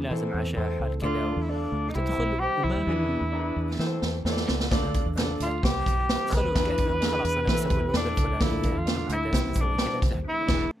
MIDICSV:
0, 0, Header, 1, 6, 480
1, 0, Start_track
1, 0, Key_signature, 0, "major"
1, 0, Tempo, 461538
1, 1062, Time_signature, 4, 2, 24, 8
1, 11140, End_track
2, 0, Start_track
2, 0, Title_t, "Grand piano"
2, 0, Program_c, 0, 0
2, 97, Note_on_c, 0, 60, 87
2, 101, Note_on_c, 0, 52, 76
2, 102, Note_on_c, 0, 64, 79
2, 103, Note_on_c, 0, 69, 81
2, 111, Note_on_c, 0, 72, 99
2, 448, Note_off_c, 0, 60, 0
2, 450, Note_off_c, 0, 64, 0
2, 451, Note_off_c, 0, 69, 0
2, 455, Note_off_c, 0, 72, 0
2, 579, Note_on_c, 0, 60, 88
2, 588, Note_on_c, 0, 64, 81
2, 591, Note_on_c, 0, 69, 76
2, 598, Note_on_c, 0, 72, 96
2, 779, Note_off_c, 0, 52, 0
2, 929, Note_off_c, 0, 60, 0
2, 933, Note_off_c, 0, 64, 0
2, 935, Note_off_c, 0, 69, 0
2, 938, Note_off_c, 0, 72, 0
2, 1059, Note_on_c, 0, 62, 91
2, 1060, Note_on_c, 0, 65, 89
2, 1069, Note_on_c, 0, 69, 87
2, 1071, Note_on_c, 0, 50, 65
2, 1077, Note_on_c, 0, 74, 105
2, 1409, Note_off_c, 0, 62, 0
2, 1410, Note_off_c, 0, 65, 0
2, 1414, Note_off_c, 0, 69, 0
2, 1418, Note_off_c, 0, 74, 0
2, 1542, Note_on_c, 0, 62, 70
2, 1545, Note_on_c, 0, 64, 50
2, 1550, Note_on_c, 0, 69, 66
2, 1556, Note_on_c, 0, 74, 80
2, 1601, Note_off_c, 0, 64, 0
2, 1607, Note_on_c, 0, 65, 63
2, 1745, Note_off_c, 0, 50, 0
2, 1890, Note_off_c, 0, 62, 0
2, 1895, Note_off_c, 0, 69, 0
2, 1897, Note_off_c, 0, 74, 0
2, 1923, Note_off_c, 0, 65, 0
2, 2016, Note_on_c, 0, 60, 74
2, 2020, Note_on_c, 0, 64, 70
2, 2024, Note_on_c, 0, 52, 65
2, 2027, Note_on_c, 0, 67, 67
2, 2032, Note_on_c, 0, 72, 82
2, 2368, Note_off_c, 0, 60, 0
2, 2370, Note_off_c, 0, 64, 0
2, 2373, Note_off_c, 0, 67, 0
2, 2376, Note_off_c, 0, 72, 0
2, 2503, Note_on_c, 0, 60, 77
2, 2511, Note_on_c, 0, 63, 53
2, 2513, Note_on_c, 0, 67, 65
2, 2521, Note_on_c, 0, 72, 83
2, 2562, Note_on_c, 0, 64, 67
2, 2564, Note_off_c, 0, 63, 0
2, 2702, Note_off_c, 0, 52, 0
2, 2851, Note_off_c, 0, 60, 0
2, 2856, Note_off_c, 0, 67, 0
2, 2860, Note_off_c, 0, 72, 0
2, 2880, Note_off_c, 0, 64, 0
2, 2992, Note_on_c, 0, 64, 88
2, 2993, Note_on_c, 0, 62, 92
2, 2996, Note_on_c, 0, 52, 63
2, 3000, Note_on_c, 0, 68, 85
2, 3007, Note_on_c, 0, 71, 101
2, 3336, Note_off_c, 0, 62, 0
2, 3336, Note_off_c, 0, 64, 0
2, 3340, Note_off_c, 0, 68, 0
2, 3343, Note_off_c, 0, 71, 0
2, 3453, Note_on_c, 0, 62, 82
2, 3460, Note_on_c, 0, 64, 77
2, 3464, Note_on_c, 0, 68, 76
2, 3468, Note_on_c, 0, 70, 73
2, 3523, Note_off_c, 0, 70, 0
2, 3526, Note_on_c, 0, 71, 85
2, 3668, Note_off_c, 0, 52, 0
2, 3806, Note_off_c, 0, 62, 0
2, 3810, Note_off_c, 0, 64, 0
2, 3812, Note_off_c, 0, 68, 0
2, 3843, Note_off_c, 0, 71, 0
2, 3945, Note_on_c, 0, 60, 84
2, 3946, Note_on_c, 0, 64, 81
2, 3948, Note_on_c, 0, 52, 79
2, 3953, Note_on_c, 0, 69, 83
2, 3957, Note_on_c, 0, 71, 78
2, 4007, Note_off_c, 0, 71, 0
2, 4017, Note_on_c, 0, 72, 95
2, 4293, Note_off_c, 0, 60, 0
2, 4293, Note_off_c, 0, 64, 0
2, 4297, Note_off_c, 0, 69, 0
2, 4329, Note_off_c, 0, 72, 0
2, 4421, Note_on_c, 0, 60, 88
2, 4425, Note_on_c, 0, 64, 78
2, 4433, Note_on_c, 0, 69, 80
2, 4435, Note_on_c, 0, 73, 74
2, 4487, Note_off_c, 0, 73, 0
2, 4499, Note_on_c, 0, 74, 94
2, 4624, Note_off_c, 0, 52, 0
2, 4771, Note_off_c, 0, 60, 0
2, 4773, Note_off_c, 0, 64, 0
2, 4777, Note_off_c, 0, 69, 0
2, 4810, Note_off_c, 0, 74, 0
2, 4895, Note_on_c, 0, 62, 104
2, 4901, Note_on_c, 0, 50, 75
2, 4903, Note_on_c, 0, 69, 92
2, 4904, Note_on_c, 0, 65, 101
2, 4911, Note_on_c, 0, 74, 123
2, 5248, Note_off_c, 0, 62, 0
2, 5252, Note_off_c, 0, 69, 0
2, 5253, Note_off_c, 0, 65, 0
2, 5256, Note_off_c, 0, 74, 0
2, 5365, Note_on_c, 0, 62, 83
2, 5367, Note_on_c, 0, 65, 78
2, 5373, Note_on_c, 0, 69, 81
2, 5382, Note_on_c, 0, 72, 72
2, 5441, Note_off_c, 0, 72, 0
2, 5441, Note_on_c, 0, 74, 92
2, 5581, Note_off_c, 0, 50, 0
2, 5723, Note_off_c, 0, 62, 0
2, 5724, Note_off_c, 0, 65, 0
2, 5727, Note_off_c, 0, 69, 0
2, 5761, Note_off_c, 0, 74, 0
2, 5848, Note_on_c, 0, 64, 65
2, 5850, Note_on_c, 0, 60, 78
2, 5851, Note_on_c, 0, 52, 66
2, 5855, Note_on_c, 0, 67, 68
2, 5863, Note_on_c, 0, 72, 81
2, 6205, Note_off_c, 0, 64, 0
2, 6206, Note_off_c, 0, 60, 0
2, 6208, Note_off_c, 0, 67, 0
2, 6212, Note_off_c, 0, 72, 0
2, 6327, Note_on_c, 0, 60, 72
2, 6333, Note_on_c, 0, 64, 72
2, 6338, Note_on_c, 0, 67, 68
2, 6343, Note_on_c, 0, 71, 66
2, 6397, Note_on_c, 0, 72, 83
2, 6401, Note_off_c, 0, 71, 0
2, 6536, Note_off_c, 0, 52, 0
2, 6684, Note_off_c, 0, 60, 0
2, 6687, Note_off_c, 0, 64, 0
2, 6690, Note_off_c, 0, 67, 0
2, 6719, Note_off_c, 0, 72, 0
2, 6806, Note_on_c, 0, 62, 91
2, 6811, Note_on_c, 0, 64, 90
2, 6815, Note_on_c, 0, 68, 85
2, 6816, Note_on_c, 0, 52, 64
2, 6825, Note_on_c, 0, 70, 85
2, 6879, Note_on_c, 0, 71, 100
2, 6882, Note_off_c, 0, 70, 0
2, 7164, Note_off_c, 0, 62, 0
2, 7166, Note_off_c, 0, 64, 0
2, 7168, Note_off_c, 0, 68, 0
2, 7200, Note_off_c, 0, 71, 0
2, 7283, Note_on_c, 0, 62, 81
2, 7295, Note_on_c, 0, 64, 76
2, 7298, Note_on_c, 0, 68, 78
2, 7304, Note_on_c, 0, 69, 75
2, 7362, Note_off_c, 0, 69, 0
2, 7366, Note_on_c, 0, 71, 95
2, 7498, Note_off_c, 0, 52, 0
2, 7642, Note_off_c, 0, 62, 0
2, 7648, Note_off_c, 0, 64, 0
2, 7650, Note_off_c, 0, 68, 0
2, 7684, Note_off_c, 0, 71, 0
2, 7782, Note_on_c, 0, 64, 77
2, 7783, Note_on_c, 0, 60, 89
2, 7790, Note_on_c, 0, 69, 78
2, 7791, Note_on_c, 0, 52, 77
2, 7794, Note_on_c, 0, 76, 93
2, 8132, Note_off_c, 0, 60, 0
2, 8132, Note_off_c, 0, 64, 0
2, 8136, Note_off_c, 0, 69, 0
2, 8138, Note_off_c, 0, 76, 0
2, 8252, Note_on_c, 0, 60, 76
2, 8254, Note_on_c, 0, 64, 71
2, 8261, Note_on_c, 0, 69, 69
2, 8266, Note_on_c, 0, 74, 86
2, 8466, Note_off_c, 0, 52, 0
2, 8606, Note_off_c, 0, 60, 0
2, 8608, Note_off_c, 0, 64, 0
2, 8611, Note_off_c, 0, 69, 0
2, 8613, Note_off_c, 0, 74, 0
2, 8736, Note_on_c, 0, 62, 91
2, 8742, Note_on_c, 0, 50, 65
2, 8742, Note_on_c, 0, 53, 85
2, 8747, Note_on_c, 0, 69, 90
2, 8750, Note_on_c, 0, 74, 106
2, 9088, Note_off_c, 0, 62, 0
2, 9091, Note_off_c, 0, 53, 0
2, 9094, Note_off_c, 0, 69, 0
2, 9095, Note_off_c, 0, 74, 0
2, 9214, Note_on_c, 0, 62, 70
2, 9218, Note_on_c, 0, 65, 62
2, 9224, Note_on_c, 0, 69, 64
2, 9232, Note_on_c, 0, 74, 73
2, 9421, Note_off_c, 0, 50, 0
2, 9567, Note_off_c, 0, 62, 0
2, 9569, Note_off_c, 0, 65, 0
2, 9572, Note_off_c, 0, 69, 0
2, 9576, Note_off_c, 0, 74, 0
2, 9694, Note_on_c, 0, 60, 77
2, 9697, Note_on_c, 0, 63, 56
2, 9698, Note_on_c, 0, 52, 64
2, 9704, Note_on_c, 0, 67, 72
2, 9710, Note_on_c, 0, 72, 80
2, 9752, Note_on_c, 0, 64, 66
2, 9757, Note_off_c, 0, 63, 0
2, 10047, Note_off_c, 0, 60, 0
2, 10052, Note_off_c, 0, 67, 0
2, 10055, Note_off_c, 0, 72, 0
2, 10076, Note_off_c, 0, 64, 0
2, 10177, Note_on_c, 0, 60, 77
2, 10181, Note_on_c, 0, 64, 70
2, 10186, Note_on_c, 0, 67, 71
2, 10190, Note_on_c, 0, 71, 65
2, 10244, Note_off_c, 0, 71, 0
2, 10252, Note_on_c, 0, 72, 85
2, 10378, Note_off_c, 0, 52, 0
2, 10528, Note_off_c, 0, 60, 0
2, 10530, Note_off_c, 0, 64, 0
2, 10533, Note_off_c, 0, 67, 0
2, 10566, Note_off_c, 0, 72, 0
2, 10888, Note_on_c, 0, 62, 102
2, 10893, Note_on_c, 0, 52, 102
2, 10895, Note_on_c, 0, 64, 106
2, 10903, Note_on_c, 0, 71, 97
2, 10959, Note_on_c, 0, 68, 96
2, 11057, Note_off_c, 0, 62, 0
2, 11060, Note_off_c, 0, 52, 0
2, 11061, Note_off_c, 0, 64, 0
2, 11066, Note_off_c, 0, 71, 0
2, 11098, Note_off_c, 0, 68, 0
2, 11140, End_track
3, 0, Start_track
3, 0, Title_t, "Tenor saxophone"
3, 0, Program_c, 1, 66
3, 1085, Note_on_c, 1, 65, 92
3, 1478, Note_on_c, 1, 64, 66
3, 1493, Note_off_c, 1, 65, 0
3, 1552, Note_on_c, 1, 62, 89
3, 1568, Note_off_c, 1, 64, 0
3, 1965, Note_on_c, 1, 63, 75
3, 1981, Note_off_c, 1, 62, 0
3, 2022, Note_on_c, 1, 64, 98
3, 2037, Note_off_c, 1, 63, 0
3, 2488, Note_on_c, 1, 67, 115
3, 2503, Note_off_c, 1, 64, 0
3, 2736, Note_on_c, 1, 64, 94
3, 2751, Note_off_c, 1, 67, 0
3, 4180, Note_off_c, 1, 64, 0
3, 5636, Note_on_c, 1, 65, 90
3, 5867, Note_on_c, 1, 67, 106
3, 5882, Note_off_c, 1, 65, 0
3, 6594, Note_on_c, 1, 71, 114
3, 6609, Note_off_c, 1, 67, 0
3, 8269, Note_off_c, 1, 71, 0
3, 8284, Note_on_c, 1, 62, 97
3, 8759, Note_on_c, 1, 64, 92
3, 8775, Note_off_c, 1, 62, 0
3, 9133, Note_on_c, 1, 65, 93
3, 9148, Note_off_c, 1, 64, 0
3, 9478, Note_off_c, 1, 65, 0
3, 9490, Note_on_c, 1, 64, 91
3, 9987, Note_on_c, 1, 62, 77
3, 10003, Note_off_c, 1, 64, 0
3, 10404, Note_off_c, 1, 62, 0
3, 10695, Note_on_c, 1, 64, 117
3, 11140, Note_off_c, 1, 64, 0
3, 11140, End_track
4, 0, Start_track
4, 0, Title_t, "Tonewheel organ"
4, 0, Program_c, 2, 16
4, 0, Note_on_c, 2, 52, 64
4, 100, Note_on_c, 2, 69, 75
4, 104, Note_on_c, 2, 60, 63
4, 106, Note_on_c, 2, 57, 59
4, 1041, Note_off_c, 2, 52, 0
4, 1051, Note_off_c, 2, 69, 0
4, 1053, Note_off_c, 2, 60, 0
4, 1068, Note_on_c, 2, 69, 76
4, 1069, Note_on_c, 2, 62, 57
4, 1075, Note_on_c, 2, 65, 62
4, 2005, Note_off_c, 2, 57, 0
4, 2016, Note_off_c, 2, 62, 0
4, 2016, Note_off_c, 2, 69, 0
4, 2019, Note_off_c, 2, 65, 0
4, 2026, Note_on_c, 2, 55, 57
4, 2028, Note_on_c, 2, 67, 69
4, 2034, Note_on_c, 2, 60, 56
4, 2035, Note_on_c, 2, 52, 68
4, 2972, Note_off_c, 2, 52, 0
4, 2975, Note_off_c, 2, 55, 0
4, 2976, Note_off_c, 2, 67, 0
4, 2979, Note_off_c, 2, 60, 0
4, 2979, Note_on_c, 2, 68, 72
4, 2983, Note_on_c, 2, 62, 60
4, 2984, Note_on_c, 2, 52, 63
4, 2984, Note_on_c, 2, 59, 60
4, 3932, Note_off_c, 2, 68, 0
4, 3934, Note_off_c, 2, 52, 0
4, 3934, Note_off_c, 2, 59, 0
4, 3934, Note_off_c, 2, 62, 0
4, 3945, Note_on_c, 2, 57, 55
4, 3948, Note_on_c, 2, 52, 64
4, 3948, Note_on_c, 2, 60, 57
4, 3949, Note_on_c, 2, 69, 68
4, 4883, Note_off_c, 2, 57, 0
4, 4895, Note_on_c, 2, 57, 62
4, 4896, Note_off_c, 2, 52, 0
4, 4897, Note_off_c, 2, 60, 0
4, 4900, Note_on_c, 2, 62, 60
4, 5848, Note_off_c, 2, 69, 0
4, 5850, Note_off_c, 2, 57, 0
4, 5853, Note_off_c, 2, 62, 0
4, 5858, Note_on_c, 2, 55, 57
4, 5860, Note_on_c, 2, 52, 66
4, 5865, Note_on_c, 2, 60, 60
4, 5867, Note_on_c, 2, 67, 70
4, 6806, Note_on_c, 2, 62, 61
4, 6807, Note_on_c, 2, 59, 62
4, 6809, Note_on_c, 2, 68, 75
4, 6812, Note_off_c, 2, 55, 0
4, 6815, Note_off_c, 2, 60, 0
4, 6816, Note_off_c, 2, 67, 0
4, 7756, Note_off_c, 2, 52, 0
4, 7765, Note_off_c, 2, 62, 0
4, 7766, Note_off_c, 2, 59, 0
4, 7767, Note_off_c, 2, 68, 0
4, 7767, Note_on_c, 2, 60, 60
4, 7769, Note_on_c, 2, 52, 65
4, 7772, Note_on_c, 2, 57, 59
4, 7774, Note_on_c, 2, 69, 71
4, 8726, Note_off_c, 2, 60, 0
4, 8727, Note_off_c, 2, 52, 0
4, 8749, Note_on_c, 2, 62, 64
4, 8756, Note_on_c, 2, 50, 68
4, 9678, Note_off_c, 2, 57, 0
4, 9679, Note_off_c, 2, 69, 0
4, 9696, Note_off_c, 2, 62, 0
4, 9700, Note_off_c, 2, 50, 0
4, 9705, Note_on_c, 2, 52, 65
4, 9709, Note_on_c, 2, 55, 59
4, 9712, Note_on_c, 2, 67, 73
4, 9715, Note_on_c, 2, 60, 59
4, 10654, Note_off_c, 2, 52, 0
4, 10656, Note_off_c, 2, 55, 0
4, 10656, Note_on_c, 2, 50, 68
4, 10657, Note_off_c, 2, 67, 0
4, 10657, Note_on_c, 2, 56, 60
4, 10658, Note_off_c, 2, 60, 0
4, 10660, Note_on_c, 2, 64, 79
4, 10664, Note_on_c, 2, 59, 61
4, 11140, Note_off_c, 2, 50, 0
4, 11140, Note_off_c, 2, 56, 0
4, 11140, Note_off_c, 2, 59, 0
4, 11140, Note_off_c, 2, 64, 0
4, 11140, End_track
5, 0, Start_track
5, 0, Title_t, "Fingered electric bass"
5, 0, Program_c, 3, 33
5, 112, Note_on_c, 3, 52, 95
5, 310, Note_off_c, 3, 52, 0
5, 352, Note_on_c, 3, 40, 88
5, 550, Note_off_c, 3, 40, 0
5, 594, Note_on_c, 3, 40, 87
5, 791, Note_off_c, 3, 40, 0
5, 827, Note_on_c, 3, 37, 78
5, 1027, Note_off_c, 3, 37, 0
5, 1065, Note_on_c, 3, 38, 110
5, 1367, Note_off_c, 3, 38, 0
5, 1419, Note_on_c, 3, 40, 90
5, 1723, Note_off_c, 3, 40, 0
5, 1788, Note_on_c, 3, 38, 90
5, 1988, Note_off_c, 3, 38, 0
5, 2030, Note_on_c, 3, 36, 90
5, 2229, Note_off_c, 3, 36, 0
5, 2268, Note_on_c, 3, 35, 81
5, 2569, Note_off_c, 3, 35, 0
5, 2747, Note_on_c, 3, 36, 77
5, 2846, Note_off_c, 3, 36, 0
5, 2864, Note_on_c, 3, 39, 83
5, 2964, Note_off_c, 3, 39, 0
5, 2984, Note_on_c, 3, 40, 108
5, 3287, Note_off_c, 3, 40, 0
5, 3338, Note_on_c, 3, 40, 83
5, 3643, Note_off_c, 3, 40, 0
5, 3705, Note_on_c, 3, 40, 89
5, 3906, Note_off_c, 3, 40, 0
5, 3942, Note_on_c, 3, 52, 94
5, 4144, Note_off_c, 3, 52, 0
5, 4184, Note_on_c, 3, 40, 81
5, 4385, Note_off_c, 3, 40, 0
5, 4417, Note_on_c, 3, 40, 92
5, 4622, Note_off_c, 3, 40, 0
5, 4669, Note_on_c, 3, 37, 77
5, 4869, Note_off_c, 3, 37, 0
5, 4903, Note_on_c, 3, 38, 100
5, 5206, Note_off_c, 3, 38, 0
5, 5262, Note_on_c, 3, 40, 85
5, 5566, Note_off_c, 3, 40, 0
5, 5617, Note_on_c, 3, 38, 82
5, 5822, Note_off_c, 3, 38, 0
5, 5856, Note_on_c, 3, 36, 91
5, 6062, Note_off_c, 3, 36, 0
5, 6098, Note_on_c, 3, 35, 81
5, 6403, Note_off_c, 3, 35, 0
5, 6579, Note_on_c, 3, 36, 80
5, 6682, Note_off_c, 3, 36, 0
5, 6688, Note_on_c, 3, 39, 82
5, 6796, Note_off_c, 3, 39, 0
5, 6815, Note_on_c, 3, 40, 99
5, 7122, Note_off_c, 3, 40, 0
5, 7176, Note_on_c, 3, 40, 90
5, 7482, Note_off_c, 3, 40, 0
5, 7534, Note_on_c, 3, 40, 88
5, 7740, Note_off_c, 3, 40, 0
5, 7773, Note_on_c, 3, 52, 106
5, 7980, Note_off_c, 3, 52, 0
5, 8015, Note_on_c, 3, 40, 86
5, 8221, Note_off_c, 3, 40, 0
5, 8254, Note_on_c, 3, 40, 98
5, 8460, Note_off_c, 3, 40, 0
5, 8501, Note_on_c, 3, 37, 82
5, 8704, Note_off_c, 3, 37, 0
5, 8744, Note_on_c, 3, 38, 117
5, 9047, Note_off_c, 3, 38, 0
5, 9096, Note_on_c, 3, 40, 88
5, 9402, Note_off_c, 3, 40, 0
5, 9453, Note_on_c, 3, 38, 92
5, 9659, Note_off_c, 3, 38, 0
5, 9702, Note_on_c, 3, 36, 109
5, 9904, Note_off_c, 3, 36, 0
5, 9938, Note_on_c, 3, 35, 83
5, 10243, Note_off_c, 3, 35, 0
5, 10422, Note_on_c, 3, 36, 86
5, 10523, Note_off_c, 3, 36, 0
5, 10544, Note_on_c, 3, 39, 80
5, 10644, Note_off_c, 3, 39, 0
5, 10908, Note_on_c, 3, 28, 97
5, 11069, Note_off_c, 3, 28, 0
5, 11140, End_track
6, 0, Start_track
6, 0, Title_t, "Drums"
6, 3948, Note_on_c, 9, 38, 57
6, 4052, Note_off_c, 9, 38, 0
6, 4182, Note_on_c, 9, 38, 68
6, 4286, Note_off_c, 9, 38, 0
6, 4429, Note_on_c, 9, 38, 89
6, 4533, Note_off_c, 9, 38, 0
6, 4543, Note_on_c, 9, 38, 79
6, 4647, Note_off_c, 9, 38, 0
6, 4663, Note_on_c, 9, 38, 102
6, 4767, Note_off_c, 9, 38, 0
6, 4787, Note_on_c, 9, 38, 95
6, 4891, Note_off_c, 9, 38, 0
6, 4903, Note_on_c, 9, 36, 112
6, 4904, Note_on_c, 9, 38, 98
6, 4904, Note_on_c, 9, 42, 83
6, 5007, Note_off_c, 9, 36, 0
6, 5008, Note_off_c, 9, 38, 0
6, 5008, Note_off_c, 9, 42, 0
6, 5140, Note_on_c, 9, 42, 66
6, 5144, Note_on_c, 9, 36, 89
6, 5244, Note_off_c, 9, 42, 0
6, 5248, Note_off_c, 9, 36, 0
6, 5380, Note_on_c, 9, 42, 80
6, 5389, Note_on_c, 9, 38, 98
6, 5484, Note_off_c, 9, 42, 0
6, 5493, Note_off_c, 9, 38, 0
6, 5619, Note_on_c, 9, 42, 65
6, 5723, Note_off_c, 9, 42, 0
6, 5858, Note_on_c, 9, 36, 88
6, 5872, Note_on_c, 9, 38, 112
6, 5875, Note_on_c, 9, 42, 89
6, 5962, Note_off_c, 9, 36, 0
6, 5976, Note_off_c, 9, 38, 0
6, 5979, Note_off_c, 9, 42, 0
6, 6098, Note_on_c, 9, 36, 92
6, 6107, Note_on_c, 9, 42, 69
6, 6202, Note_off_c, 9, 36, 0
6, 6211, Note_off_c, 9, 42, 0
6, 6337, Note_on_c, 9, 38, 119
6, 6347, Note_on_c, 9, 42, 92
6, 6441, Note_off_c, 9, 38, 0
6, 6451, Note_off_c, 9, 42, 0
6, 6577, Note_on_c, 9, 42, 90
6, 6578, Note_on_c, 9, 36, 98
6, 6586, Note_on_c, 9, 38, 36
6, 6681, Note_off_c, 9, 42, 0
6, 6682, Note_off_c, 9, 36, 0
6, 6690, Note_off_c, 9, 38, 0
6, 6818, Note_on_c, 9, 36, 102
6, 6818, Note_on_c, 9, 38, 102
6, 6818, Note_on_c, 9, 42, 91
6, 6922, Note_off_c, 9, 36, 0
6, 6922, Note_off_c, 9, 38, 0
6, 6922, Note_off_c, 9, 42, 0
6, 7047, Note_on_c, 9, 42, 70
6, 7057, Note_on_c, 9, 36, 89
6, 7151, Note_off_c, 9, 42, 0
6, 7161, Note_off_c, 9, 36, 0
6, 7297, Note_on_c, 9, 42, 79
6, 7307, Note_on_c, 9, 38, 97
6, 7401, Note_off_c, 9, 42, 0
6, 7411, Note_off_c, 9, 38, 0
6, 7536, Note_on_c, 9, 42, 65
6, 7640, Note_off_c, 9, 42, 0
6, 7774, Note_on_c, 9, 36, 90
6, 7784, Note_on_c, 9, 38, 116
6, 7787, Note_on_c, 9, 42, 84
6, 7878, Note_off_c, 9, 36, 0
6, 7888, Note_off_c, 9, 38, 0
6, 7891, Note_off_c, 9, 42, 0
6, 8007, Note_on_c, 9, 42, 69
6, 8012, Note_on_c, 9, 36, 94
6, 8111, Note_off_c, 9, 42, 0
6, 8116, Note_off_c, 9, 36, 0
6, 8255, Note_on_c, 9, 38, 119
6, 8265, Note_on_c, 9, 42, 90
6, 8359, Note_off_c, 9, 38, 0
6, 8369, Note_off_c, 9, 42, 0
6, 8500, Note_on_c, 9, 36, 98
6, 8501, Note_on_c, 9, 42, 91
6, 8604, Note_off_c, 9, 36, 0
6, 8605, Note_off_c, 9, 42, 0
6, 8741, Note_on_c, 9, 38, 106
6, 8741, Note_on_c, 9, 42, 89
6, 8743, Note_on_c, 9, 36, 113
6, 8845, Note_off_c, 9, 38, 0
6, 8845, Note_off_c, 9, 42, 0
6, 8847, Note_off_c, 9, 36, 0
6, 8978, Note_on_c, 9, 42, 66
6, 8984, Note_on_c, 9, 36, 90
6, 9082, Note_off_c, 9, 42, 0
6, 9088, Note_off_c, 9, 36, 0
6, 9223, Note_on_c, 9, 42, 79
6, 9232, Note_on_c, 9, 38, 101
6, 9327, Note_off_c, 9, 42, 0
6, 9336, Note_off_c, 9, 38, 0
6, 9457, Note_on_c, 9, 42, 66
6, 9561, Note_off_c, 9, 42, 0
6, 9701, Note_on_c, 9, 36, 90
6, 9710, Note_on_c, 9, 38, 121
6, 9714, Note_on_c, 9, 42, 93
6, 9805, Note_off_c, 9, 36, 0
6, 9814, Note_off_c, 9, 38, 0
6, 9818, Note_off_c, 9, 42, 0
6, 9939, Note_on_c, 9, 36, 93
6, 9941, Note_on_c, 9, 42, 69
6, 10043, Note_off_c, 9, 36, 0
6, 10045, Note_off_c, 9, 42, 0
6, 10174, Note_on_c, 9, 38, 120
6, 10184, Note_on_c, 9, 42, 89
6, 10278, Note_off_c, 9, 38, 0
6, 10288, Note_off_c, 9, 42, 0
6, 10423, Note_on_c, 9, 36, 102
6, 10425, Note_on_c, 9, 42, 94
6, 10435, Note_on_c, 9, 38, 36
6, 10527, Note_off_c, 9, 36, 0
6, 10529, Note_off_c, 9, 42, 0
6, 10539, Note_off_c, 9, 38, 0
6, 10903, Note_on_c, 9, 38, 104
6, 10903, Note_on_c, 9, 49, 84
6, 10905, Note_on_c, 9, 36, 109
6, 11007, Note_off_c, 9, 38, 0
6, 11007, Note_off_c, 9, 49, 0
6, 11009, Note_off_c, 9, 36, 0
6, 11140, End_track
0, 0, End_of_file